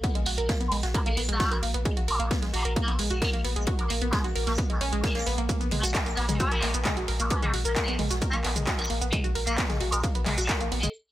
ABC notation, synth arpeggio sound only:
X:1
M:4/4
L:1/16
Q:1/4=132
K:Abdor
V:1 name="Synth arpeggio sound"
C A, G B B, C A, G B B, C A, G B B, C | A, G B B, C A, G B B, C A, G B B, C A, | G B B, C A, G B B, C A, D A, B, B, C B, | B, C A, G B B, C A, G B B, C A, G B B, |
C A, G B B, C A, G B B, C A, G B B, C | A, G B B, C A, G B B, C A, G B B, C A, |]